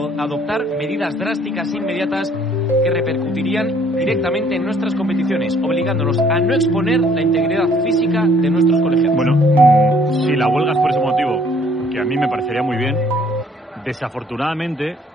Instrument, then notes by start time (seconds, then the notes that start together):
marimba
Already playing: E3 D4 D5
0.15 D4
0.33 D5
0.52 A4
0.71 D5
0.88 D4
1.09 A3
1.26 D4
1.43 A3
1.63 D4
1.82 D5
2.00 D4
2.18 D5
2.34 A2
2.52 G4
2.69 C5
2.87 G4
3.07 C4
3.26 G3
3.41 C4
3.59 C5
3.75 C4
3.94 C5
4.08 G4
4.26 C5
4.43 C4
4.61 G3
4.79 C4
4.95 G3
5.12 C4
5.31 C5
5.48 C4
5.66 C5
5.82 A2
6.00 F4
6.18 E5
6.35 F4
6.53 E4
6.68 F3
6.88 E4
7.03 E5
7.21 E4
7.37 E5
7.54 F4
7.71 E5
7.87 E4
8.05 F3
8.22 E4
8.39 F3
8.57 E4
8.72 E5
8.91 E4
9.08 E5
9.23 D3
9.41 C5
9.57 F#5
9.74 C5
9.91 F#4
10.09 C4
10.23 F#4
10.41 F#5
10.58 F#4
10.76 F#5
10.92 C5
11.10 F#5
11.27 F#4
11.45 C4
11.63 F#4
11.80 C4
11.98 F#4
12.17 F#5
12.35 F#4
12.55 F#5
12.73 A2
12.92 C5
13.11 B5
13.29 C5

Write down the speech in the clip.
a adoptar medidas drásticas e inmediatas que repercutirían directamente en nuestras competiciones, obligándonos a no exponer la integridad física de nuestros colegiados. Bueno, mm, si la huelga es por ese motivo, que a mí me parecería muy bien, desafortunadamente